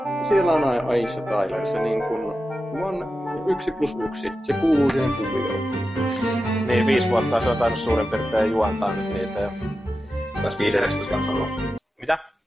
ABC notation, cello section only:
X:1
M:6/8
L:1/8
Q:3/8=82
K:Gm
V:1 name="Cello section"
z6 | z6 | z6 | G, B, D C2 B, |
C B, A, A, ^F, D, | G, B, D C B, A, | G,3 z3 | G, B, D C2 B, |]